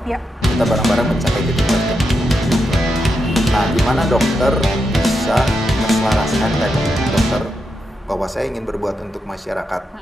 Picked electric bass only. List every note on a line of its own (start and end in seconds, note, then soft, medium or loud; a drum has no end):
0.45 0.55 E1 loud
0.56 0.65 E1 medium
0.65 0.85 E1 medium
0.86 0.96 E2 medium
0.96 1.05 E1 medium
1.06 1.26 E1 medium
1.27 1.36 B1 medium
1.37 1.57 E1 medium
1.59 1.88 A1 loud
1.90 muted picked electric bass stroke soft
2.00 2.10 E1 medium
2.11 2.19 E1 medium
2.20 2.30 E1 medium
2.31 2.40 A1 medium
2.41 2.51 E1 medium
2.52 2.72 E1 medium
2.74 3.03 E2 loud
3.05 3.15 E1 medium
3.18 3.27 E1 medium
3.27 3.36 E1 medium
3.37 3.47 E1 medium
3.48 3.67 A1 loud
3.69 3.78 E1 medium
3.79 3.89 C2 loud
3.90 3.99 C2 medium
4.00 4.20 C2 medium
4.21 4.31 C3 medium
4.33 4.42 C2 medium
4.44 4.62 C2 medium
4.64 4.73 G2 loud
4.75 4.94 C2 medium
4.95 5.24 E2 loud
5.27 muted picked electric bass stroke soft
5.37 5.47 C2 medium
5.48 5.68 A2 loud
5.69 5.78 C2 medium
5.79 6.08 A2 medium
6.12 6.31 D2 loud
6.32 6.42 C2 medium
6.44 6.54 A1 medium
6.54 6.64 E2 medium
6.66 6.75 C2 loud
6.75 6.95 D2 medium
6.97 7.07 C3 medium
7.08 7.17 C2 medium
7.18 7.38 E1 loud